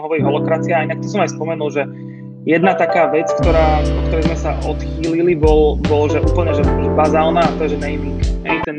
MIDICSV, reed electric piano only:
0, 0, Header, 1, 2, 480
1, 0, Start_track
1, 0, Key_signature, 0, "major"
1, 0, Tempo, 800000
1, 138, Time_signature, 4, 2, 24, 8
1, 5189, End_track
2, 0, Start_track
2, 0, Title_t, "Reed electric piano"
2, 0, Program_c, 0, 4
2, 114, Note_on_c, 0, 48, 64
2, 128, Note_on_c, 0, 55, 64
2, 140, Note_on_c, 0, 62, 57
2, 153, Note_on_c, 0, 64, 66
2, 165, Note_on_c, 0, 71, 70
2, 233, Control_c, 0, 64, 127
2, 1328, Note_off_c, 0, 71, 0
2, 1581, Note_on_c, 0, 76, 57
2, 1584, Note_on_c, 0, 71, 51
2, 1727, Note_off_c, 0, 76, 0
2, 1729, Note_off_c, 0, 71, 0
2, 1735, Note_on_c, 0, 79, 58
2, 1738, Note_on_c, 0, 74, 52
2, 1962, Note_off_c, 0, 79, 0
2, 1964, Note_off_c, 0, 74, 0
2, 1973, Note_on_c, 0, 74, 59
2, 1977, Note_on_c, 0, 69, 50
2, 2022, Note_off_c, 0, 48, 0
2, 2029, Note_off_c, 0, 55, 0
2, 2033, Note_on_c, 0, 50, 65
2, 2035, Note_off_c, 0, 62, 0
2, 2042, Note_off_c, 0, 64, 0
2, 2046, Note_on_c, 0, 60, 64
2, 2059, Note_on_c, 0, 62, 60
2, 2067, Control_c, 0, 64, 0
2, 2073, Note_on_c, 0, 64, 63
2, 2086, Note_on_c, 0, 71, 73
2, 2156, Control_c, 0, 64, 127
2, 2201, Note_off_c, 0, 74, 0
2, 2203, Note_off_c, 0, 69, 0
2, 3242, Note_off_c, 0, 64, 0
2, 3248, Note_off_c, 0, 71, 0
2, 3657, Note_on_c, 0, 71, 59
2, 3659, Note_on_c, 0, 64, 47
2, 3701, Note_off_c, 0, 50, 0
2, 3708, Note_off_c, 0, 60, 0
2, 3715, Note_off_c, 0, 62, 0
2, 3736, Note_off_c, 0, 71, 0
2, 3737, Note_off_c, 0, 64, 0
2, 3742, Note_on_c, 0, 72, 58
2, 3745, Note_on_c, 0, 67, 53
2, 3887, Note_off_c, 0, 72, 0
2, 3889, Note_off_c, 0, 67, 0
2, 3894, Note_on_c, 0, 74, 61
2, 3899, Note_on_c, 0, 69, 52
2, 3954, Note_on_c, 0, 53, 71
2, 3967, Note_on_c, 0, 60, 65
2, 3981, Note_on_c, 0, 64, 66
2, 3985, Control_c, 0, 64, 0
2, 3994, Note_on_c, 0, 67, 68
2, 4000, Note_off_c, 0, 69, 0
2, 4007, Note_on_c, 0, 69, 77
2, 4078, Control_c, 0, 64, 127
2, 4122, Note_off_c, 0, 74, 0
2, 5189, Note_off_c, 0, 53, 0
2, 5189, Note_off_c, 0, 60, 0
2, 5189, Note_off_c, 0, 64, 0
2, 5189, Note_off_c, 0, 67, 0
2, 5189, Note_off_c, 0, 69, 0
2, 5189, End_track
0, 0, End_of_file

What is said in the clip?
hovorí holokracia, a inak to som aj spomenul, že jedna taká vec, ktorá, o ktorej sme sa odchýlili, bol, bol že úplne že, že bazálna a to je, že naming. Hej, ten